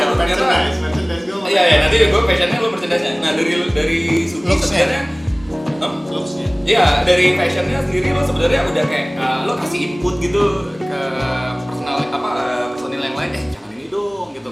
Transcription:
Already playing: tine electric piano F#3 A#3 B3 D#4 F#4 A#4 B4, hollow-body jazz guitar F#4
0.13 kick, closed hi-hat, shaker
0.52 upright bass D#2, shaker
0.54 shaker
0.92 snare, clap, closed hi-hat, shaker
1.32 shaker
1.34 shaker
1.55 shaker
1.70 upright bass C#2, tine electric piano F3 G#3 B3 C#4, kick, closed hi-hat, shaker
1.74 tine electric piano G#4, hollow-body jazz guitar A#4
2.12 shaker
2.35 shaker
2.50 snare, clap, closed hi-hat, shaker
2.90 tine electric piano F3 G#3 B3 C#4, hollow-body jazz guitar G#4, shaker
2.95 tine electric piano G#4
3.13 tine electric piano F3 G#3 B3 C#4, shaker
3.18 tine electric piano G#4
3.29 hollow-body jazz guitar F4, closed hi-hat, shaker
3.68 upright bass F2, kick, shaker
3.70 shaker
4.08 snare, clap, closed hi-hat, shaker
4.45 upright bass D#2, tine electric piano D#3 F#3 A#3 C#4, kick, shaker
4.50 tine electric piano D#4, shaker
4.71 shaker
4.88 closed hi-hat, shaker
5.27 kick, shaker
5.49 tine electric piano D#3 F#3 A#3 C#4, shaker
5.53 tine electric piano D#4
5.65 snare, clap, closed hi-hat, shaker
6.04 tine electric piano D#3 F#3 A#3 C#4, shaker
6.09 tine electric piano F4
6.31 shaker
6.45 kick, closed hi-hat, shaker
6.84 upright bass D#2, kick, closed hi-hat, shaker
6.86 shaker
7.21 tine electric piano D#3 F#3 A#3 C#4, shaker
7.25 upright bass F#2, tine electric piano F#4, snare, clap, closed hi-hat
7.64 upright bass F#1, snare, shaker
7.66 shaker
7.86 shaker
8.02 upright bass F#1, tine electric piano D#3 F#3 A#3 C#4, hollow-body jazz guitar F#4, closed hi-hat, shaker
8.08 tine electric piano F#4
8.43 hollow-body jazz guitar A#4, shaker
8.65 tine electric piano D#3 F#3 A#3 C#4
8.70 tine electric piano F#4
8.81 hollow-body jazz guitar C#5, snare, clap, closed hi-hat, shaker
9.20 tine electric piano D#3 F#3 A#3 C#4, hollow-body jazz guitar A#4, shaker
9.25 tine electric piano G#4
9.61 hollow-body jazz guitar F4, closed hi-hat, shaker
10.00 upright bass A#1, tine electric piano D#3 F#3, shaker
10.02 tine electric piano A#3 C#4 D#4, shaker
10.24 shaker
10.40 hollow-body jazz guitar D#4, snare, clap, closed hi-hat, shaker
10.80 hollow-body jazz guitar F#4, shaker
10.82 shaker
11.02 shaker
11.15 upright bass B1, tine electric piano B3 D4, shaker
11.20 tine electric piano F#4, closed hi-hat
11.59 shaker
11.81 tine electric piano B3 D4
11.86 tine electric piano F#4
11.97 snare, clap, closed hi-hat, shaker
12.35 tine electric piano B3 D4, shaker
12.40 tine electric piano F#4
12.77 closed hi-hat, shaker
13.16 upright bass D2, shaker
13.17 shaker
13.40 shaker

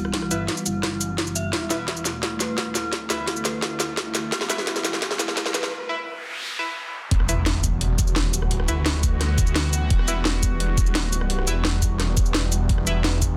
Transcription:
Already playing: detuned saw bass D1, analog synth pad E3 G3 B3 F#4
0.05 cross-stick
0.14 detuned saw bass C1, synth bell E4, kick, snare, closed hi-hat
0.22 cross-stick
0.31 detuned saw bass G1, synth bell E4, synth stab E4 B4 E5, closed hi-hat, cabasa
0.48 kick, snare, closed hi-hat
0.57 cabasa
0.66 detuned saw bass F#1, synth bell E4, closed hi-hat, cabasa
0.83 synth bell E4, kick, cross-stick, snare, closed hi-hat
1.01 closed hi-hat, cabasa
1.18 synth bell E4, kick, snare, closed hi-hat
1.27 cabasa
1.36 synth bell E5, closed hi-hat, cabasa
1.53 detuned saw bass E1, analog synth pad A3, synth bell E4, kick, snare, closed hi-hat, riser
1.70 detuned saw bass E1, synth stab E4 B4 E5, synth bell E4, snare, closed hi-hat, cabasa
1.88 kick, snare, closed hi-hat
1.97 cabasa
2.05 synth bell E4, snare, closed hi-hat, cabasa
2.23 synth bell E4, kick, snare, closed hi-hat
2.40 synth bell B4, snare, closed hi-hat, cabasa
2.58 synth bell E4, kick, snare, closed hi-hat
2.68 detuned saw bass D#1
2.75 synth bell E4, snare, closed hi-hat, cabasa
2.93 detuned saw bass D1, kick, snare, closed hi-hat
3.10 detuned saw bass D2, synth bell E4, synth stab E4 B4 E5, snare, closed hi-hat, cabasa
3.28 synth bell E4, kick, snare, closed hi-hat
3.36 cabasa
3.45 synth bell B4, snare, closed hi-hat, cabasa
3.62 synth bell E4, kick, snare, closed hi-hat
3.80 synth bell E4, snare, closed hi-hat, cabasa
3.97 kick, snare, closed hi-hat
4.15 synth bell E4, snare, closed hi-hat, cabasa
4.32 detuned saw bass E1, synth bell E4, kick, snare, closed hi-hat
4.41 snare
4.50 detuned saw bass E1, synth stab E4 B4 E5, synth bell B4, snare, closed hi-hat, cabasa
4.58 snare
4.67 synth bell E4, kick, snare, closed hi-hat
4.76 snare, cabasa
4.85 synth bell E4, snare, closed hi-hat, cabasa
4.93 snare
5.02 kick, snare, closed hi-hat
5.11 snare
5.19 synth bell E4, snare, closed hi-hat, cabasa
5.28 snare
5.37 synth bell E4, kick, snare, closed hi-hat
5.46 snare
5.54 synth bell B4, snare, closed hi-hat, cabasa
5.63 snare
5.72 noise sweep
5.89 synth stab E4 B4 E5
6.59 synth stab E4 B4 E5
7.11 detuned saw bass E1, analog synth pad E3 G3 B3 F#4, kick, closed hi-hat, impact
7.20 cross-stick
7.29 detuned saw bass E1, synth stab E4 B4 E5, closed hi-hat, cabasa
7.46 snare, closed hi-hat
7.64 kick, closed hi-hat, cabasa
7.81 closed hi-hat
7.99 kick, closed hi-hat, cabasa
8.07 cabasa
8.16 snare, closed hi-hat
8.26 detuned saw bass D#1
8.34 closed hi-hat, cabasa
8.42 cross-stick
8.51 detuned saw bass D1, closed hi-hat
8.60 cross-stick
8.68 detuned saw bass D2, synth stab E4 B4 E5, closed hi-hat, cabasa
8.86 snare, closed hi-hat
9.03 kick, closed hi-hat, cabasa
9.21 cross-stick, snare, closed hi-hat
9.38 kick, closed hi-hat, cabasa
9.47 cabasa
9.56 snare, closed hi-hat
9.73 closed hi-hat, cabasa
9.90 detuned saw bass E1, kick, closed hi-hat
9.99 cross-stick
10.08 detuned saw bass E1, synth stab E4 B4 E5, closed hi-hat, cabasa
10.25 snare, closed hi-hat
10.43 kick, closed hi-hat, cabasa
10.60 closed hi-hat
10.78 kick, closed hi-hat, cabasa
10.86 cabasa
10.95 snare, closed hi-hat
11.08 detuned saw bass D1
11.13 closed hi-hat, cabasa
11.21 cross-stick
11.30 detuned saw bass C1, closed hi-hat
11.39 cross-stick
11.47 detuned saw bass E1, synth stab E4 B4 E5, closed hi-hat, cabasa
11.65 snare, closed hi-hat
11.82 kick, closed hi-hat, cabasa
12.00 cross-stick, snare, closed hi-hat
12.17 kick, closed hi-hat, cabasa
12.26 cabasa
12.34 snare, closed hi-hat
12.52 closed hi-hat, cabasa
12.69 detuned saw bass E1, analog synth pad D4, kick, closed hi-hat
12.78 cross-stick
12.87 detuned saw bass E1, synth stab E4 B4 E5, closed hi-hat, cabasa
13.04 snare, closed hi-hat
13.22 kick, closed hi-hat, cabasa

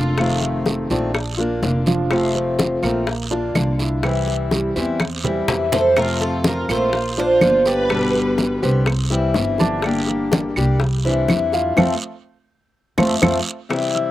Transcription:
Already playing: upright bass F1, steel-string acoustic guitar D3 A#3 D4 F4, grand piano F4 F5, violin section F4, cuban tres A4
0.18 steel-string acoustic guitar C3 D#3 A3 C4 F4, grand piano F3 F4, high bongo, high conga, long guiro, claves
0.42 high bongo, high conga
0.66 grand piano A3 A4, high bongo, high conga, short guiro
0.90 upright bass A#1, steel-string acoustic guitar D#3 A3 C4 F4, grand piano D4 D5, high conga, short guiro
1.14 muted steel-string acoustic guitar stroke, high bongo, high conga, long guiro, claves
1.37 grand piano A#3 A#4, steel-string acoustic guitar A#3 D4 F4, high bongo, high conga
1.62 upright bass F1, steel-string acoustic guitar D3 A#3 D4 F4, high bongo, low bongo, high conga, short guiro
1.86 grand piano F3 F4, high bongo, high conga, short guiro
2.11 steel-string acoustic guitar C3 F3 A3 C4 F4, high bongo, high conga, long guiro, claves
2.35 grand piano C4 C5, high bongo, high conga
2.59 high bongo, high conga, short guiro
2.82 upright bass A#1, steel-string acoustic guitar F3 A3 C4 F4, grand piano A#3 A#4, high conga, short guiro, claves
3.07 muted steel-string acoustic guitar stroke, high bongo, high conga, long guiro
3.31 steel-string acoustic guitar A#3 D4 F4, grand piano D4 D5, high bongo, high conga
3.55 upright bass C2, steel-string acoustic guitar D3 A#3 D4 F4, high bongo, low bongo, high conga, short guiro, claves
3.78 grand piano E4 E5, high bongo, high conga, short guiro
4.03 steel-string acoustic guitar C3 E3 G3 C4 E4, grand piano E3 E4, high bongo, high conga, long guiro, claves
4.27 high bongo, high conga
4.51 grand piano G3 G4, high bongo, high conga, short guiro
4.76 upright bass E2, steel-string acoustic guitar E3 G3 C4 E4, grand piano C4 C5, high conga, short guiro
5.00 muted steel-string acoustic guitar stroke, high bongo, high conga, long guiro, claves
5.24 steel-string acoustic guitar E3 G3 C4 E4, grand piano G3 G4, high bongo, low conga
5.48 upright bass F2, steel-string acoustic guitar E3 G3 C4 E4, high bongo, low conga, short guiro
5.72 violin section A4, cuban tres C5, low bongo, low conga, short guiro
5.96 steel-string acoustic guitar C3 F3 A3 C4 F4, violin section F4, cuban tres A#4, high bongo, high conga, long guiro, claves
6.20 grand piano C4 C5, violin section F4, cuban tres A4, high bongo, high conga
6.44 violin section F4, cuban tres A#4, high bongo, high conga, short guiro
6.69 upright bass A#1, steel-string acoustic guitar F3 A3 C4 F4, grand piano A#3 A#4, violin section F4, cuban tres C5, high conga, short guiro, claves
6.93 muted steel-string acoustic guitar stroke, high bongo, high conga, long guiro
7.17 steel-string acoustic guitar A#3 D4 F4, grand piano D4 D5, violin section F4, cuban tres C5, high bongo, high conga
7.41 upright bass G1, steel-string acoustic guitar D3 A#3 D4 F4, high bongo, low bongo, high conga, short guiro, claves
7.66 grand piano G4 G5, violin section B4, cuban tres D5, high bongo, high conga, short guiro
7.89 steel-string acoustic guitar B2 D3 G3 B3 G4, grand piano G3 G4, high bongo, high conga, long guiro, claves
8.14 high bongo, high conga
8.38 grand piano B3 B4, high bongo, high conga, short guiro
8.62 upright bass C2, steel-string acoustic guitar D3 G3 B3 G4, grand piano C4 C5, high conga, short guiro
8.86 muted steel-string acoustic guitar stroke, high bongo, high conga, long guiro, claves
9.10 steel-string acoustic guitar E3 G3 C4 E4, grand piano G3 G4, high bongo, high conga
9.34 upright bass G1, steel-string acoustic guitar E3 G3 C4 E4, high bongo, low bongo, high conga, short guiro
9.58 grand piano D3 D4, high bongo, high conga, short guiro
9.82 steel-string acoustic guitar D3 G3 A#3 D4, high bongo, high conga, long guiro, claves
9.86 steel-string acoustic guitar G4
10.07 grand piano A#3 A#4, high bongo, high conga
10.32 high bongo, high conga, short guiro
10.56 upright bass C2, grand piano G3 G4, steel-string acoustic guitar G3 A#3 D4 G4, high conga, short guiro, claves
10.80 muted steel-string acoustic guitar stroke, high bongo, high conga, long guiro
11.05 steel-string acoustic guitar E3 G3 D4 E4, grand piano C4 C5, high bongo, high conga
11.28 upright bass F2, steel-string acoustic guitar E3 G3 D4 E4, high bongo, low bongo, high conga, short guiro, claves
11.52 grand piano F4 F5, high bongo, high conga, short guiro
11.77 upright bass F2, steel-string acoustic guitar F3 A3 C4, grand piano A3 C4 F4, low bongo, high conga, long guiro, claves
12.98 upright bass F2, steel-string acoustic guitar F3 A3 C4, grand piano A3 C4 F4, low bongo, high conga, long guiro, claves
13.22 upright bass F2, steel-string acoustic guitar F3 A3 C4, grand piano A3 C4 F4, low bongo, high conga, long guiro, claves
13.69 steel-string acoustic guitar C3 E3 G3 C4 E4, high bongo, high conga, long guiro, claves
13.94 grand piano E4 E5 E6, high conga

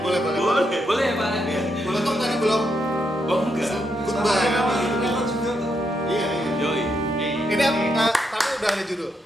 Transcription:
Already playing: tuba G2, euphonium G3, trombone section A#3, flugelhorn G4, trumpet section D5
0.86 tuba F2, euphonium G3, trombone section A#3, flugelhorn D4, trumpet section D5
1.84 tuba D#2, euphonium G3, trombone section A#3, trumpet section D5
2.31 flugelhorn C4
2.78 trumpet section D#5
3.23 flugelhorn A#3
3.68 tuba D2, euphonium G#3, trombone section A#3, flugelhorn A#3, trumpet section F5
5.50 tuba D#2, euphonium G3, flugelhorn A#3, trombone section A#3, trumpet section D5
6.43 euphonium G3, trombone section A#3, flugelhorn D4, trumpet section D5
7.36 euphonium G3, trombone section A#3, flugelhorn D#4, trumpet section D5

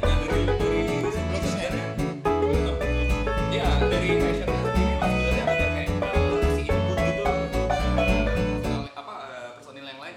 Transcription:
0.03 upright bass E1, steel-string acoustic guitar E3 B3 D4 G#4, hollow-body jazz guitar B4 D5, fiddle B4
0.28 upright bass F#1, steel-string acoustic guitar E3, fiddle F#4, hollow-body jazz guitar G#4 A#4 B4
0.33 steel-string acoustic guitar B3 D4 G#4, fiddle E4
0.48 fiddle F#4, hollow-body jazz guitar G#4 B4
0.59 upright bass G#1, steel-string acoustic guitar E3 B3 D4 G#4, hollow-body jazz guitar E4 G#4, fiddle E4
0.87 upright bass B1, steel-string acoustic guitar E3 B3 D4 G#4
1.03 fiddle E4, hollow-body jazz guitar F#4 A4, muted upright bass stroke
1.14 upright bass E2, steel-string acoustic guitar C#3 E3 A3 C#4 F#4
1.42 upright bass F#2, steel-string acoustic guitar C#3 E3 A3 C#4 F#4
1.59 muted upright bass stroke
1.69 upright bass A2, steel-string acoustic guitar C#3 E3 A3 C#4 F#4
1.98 upright bass C#3, steel-string acoustic guitar C#3 E3 A3 C#4 F#4
2.25 upright bass E2, steel-string acoustic guitar E3 B3 D4 G#4, fiddle E4, hollow-body jazz guitar E4 G#4
2.42 fiddle E4, hollow-body jazz guitar G#4 B4
2.53 upright bass C#2, steel-string acoustic guitar E3 B3 D4 G#4
2.81 upright bass B1, steel-string acoustic guitar E3 B3 D4 G#4, fiddle B4, hollow-body jazz guitar B4 D5
3.09 upright bass G#1, steel-string acoustic guitar E3 B3 D4 G#4
3.26 fiddle A4, hollow-body jazz guitar A4 C#5
3.37 upright bass A1, steel-string acoustic guitar C#3 E3 A3 C#4 G#4
3.64 upright bass B1, steel-string acoustic guitar C#3 E3 A3 C#4 G#4
3.81 fiddle G#4, hollow-body jazz guitar G#4 B4
3.92 upright bass A1, steel-string acoustic guitar C#3 E3 A3 C#4 G#4, fiddle E4, hollow-body jazz guitar E4 A4
4.09 fiddle E4, hollow-body jazz guitar E4 G#4
4.19 upright bass G#1, steel-string acoustic guitar C#3 E3 A3 C#4 G#4
4.47 upright bass B1, steel-string acoustic guitar B2 F#3 A3 D#4 F#4, hollow-body jazz guitar F#4 B4, fiddle F#4
4.64 fiddle A4, hollow-body jazz guitar A4 C#5
4.74 upright bass C#2, steel-string acoustic guitar B2 F#3 A3 D#4 F#4
5.02 upright bass B1, steel-string acoustic guitar B2 F#3 A3 D#4 F#4, fiddle B4, hollow-body jazz guitar D#5 F#5
5.31 upright bass D#2, steel-string acoustic guitar B2 F#3 A3 D#4 F#4
5.46 fiddle B4, hollow-body jazz guitar B4 E5
5.59 upright bass E2, steel-string acoustic guitar E3 B3 D4 G#4
5.86 upright bass F#2, steel-string acoustic guitar E3 B3 D4 G#4
6.02 hollow-body jazz guitar B4 D5, fiddle B4, muted upright bass stroke
6.13 upright bass E2, steel-string acoustic guitar E3 B3 D4 G#4, hollow-body jazz guitar G#4 C#5, fiddle G#4
6.30 fiddle E4, hollow-body jazz guitar G#4 B4, muted upright bass stroke
6.42 upright bass D2, steel-string acoustic guitar E3 B3 D4 G#4
6.69 upright bass F#2, steel-string acoustic guitar C#3 E3 A3 C#4 F#4, hollow-body jazz guitar A4 C#5, fiddle A4
6.97 upright bass E2, steel-string acoustic guitar C#3 E3 A3 C#4 F#4, fiddle B4, hollow-body jazz guitar C#5 E5
7.15 muted upright bass stroke
7.25 upright bass C#2, steel-string acoustic guitar C#3 E3 A3 C#4 F#4, hollow-body jazz guitar C#5 F#5, fiddle C#5
7.52 upright bass A1, steel-string acoustic guitar C#3 E3 A3 C#4 F#4
7.70 hollow-body jazz guitar D5 F#5, fiddle D5
7.79 upright bass B1, steel-string acoustic guitar B2 F#3 A3 D4 F#4
7.97 fiddle B4, hollow-body jazz guitar C#5 E5
8.07 upright bass G#1, steel-string acoustic guitar B2 F#3 A3 D4 F#4
8.26 hollow-body jazz guitar B4 D5, fiddle B4
8.35 upright bass A1, steel-string acoustic guitar B2 F#3 A3 D4 F#4
8.63 upright bass B1, steel-string acoustic guitar B2 F#3 A3 D4 F#4
8.80 muted upright bass stroke

